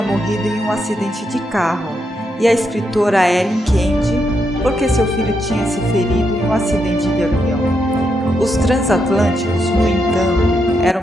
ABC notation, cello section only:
X:1
M:12/8
L:1/8
Q:3/8=66
K:Bblyd
V:1 name="Cello section" clef=bass
A,, A,, A,, A,, A,, A,, A,, A,, A,, A,, A,, A,, | z6 D B, A, G, F, G, | A,3 A,3 C A, C A, B, A, |]